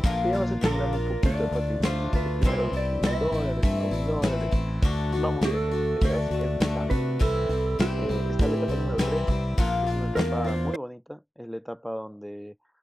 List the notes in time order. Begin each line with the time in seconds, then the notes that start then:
0.03 A#1 A#2 D3 A#3 D4 F4, kick, open hi-hat
0.33 A#3 D4 F4, snare, open hi-hat
0.61 A#1 A#2 D3 A#3 D4 F4, snare, open hi-hat
0.65 A#4
0.93 A#3 D4 F4, open hi-hat
1.23 D2 D3 A3 D4 F4 D5, kick, open hi-hat
1.51 D2 D4 F4, open hi-hat
1.56 A3
1.80 D2 D3, snare, open hi-hat
1.85 A3 D4 F4 C5
2.13 D2 A3 D4 F4 B4, kick, open hi-hat
2.42 C2 C3 E3 G3 C4, kick, open hi-hat
2.46 E4 C5
2.72 C2 E4, open hi-hat
2.76 G3 C4 D5
3.01 C2 C3 E3 G3 C4 E4, snare, open hi-hat
3.06 E5
3.32 A1 A3 C4 E4, open hi-hat
3.63 G2 E3 A3 C4 E4, kick, open hi-hat
3.84 D5
3.91 A1 C4 E4, open hi-hat
3.95 A3
4.21 A1 A2 E3 A3 C4 E4, snare, open hi-hat
4.39 snare
4.51 A1 A3 C4 E4, kick, open hi-hat
4.82 D2 D3 A3 D4 F#4, kick, open hi-hat
5.12 A3 D4 F#4, snare, open hi-hat
5.41 D2 D3 A3 D4 F#4, snare, open hi-hat
5.45 A4
5.71 A3 D4 F#4, open hi-hat
6.01 D2 D3 A3 D4 F#4, kick, open hi-hat
6.05 D5
6.30 D2 A3 D4 F#4, open hi-hat
6.60 D2 D3 A3 D4 F#4, snare, open hi-hat
6.90 C3 A3 D4 F#4 B4, kick, open hi-hat
7.19 C2 C3 E3 G3 C4 E4 A4, kick, open hi-hat
7.49 C2 G3 C4 E4, open hi-hat
7.79 C2 C3 E3 G3 C4 E4 G4, snare, open hi-hat
8.09 C2 G3 C4 E4, open hi-hat
8.39 A2 E3 G3 C4 E4, kick, open hi-hat
8.68 C2 G3 C4 E4, open hi-hat
8.98 C2 C3 E3 G3 C4 E4, snare, open hi-hat
9.15 snare
9.27 C2 G3 C4 E4, kick, open hi-hat
9.58 A#1 A#2 D3 A#3 D4 F4, kick, open hi-hat
9.87 A#3 D4 F4, open hi-hat
10.15 E2 A#2 D3 A#3 D4 F4 A#4, snare, open hi-hat
10.44 A#3 D4 F4 C5
10.48 open hi-hat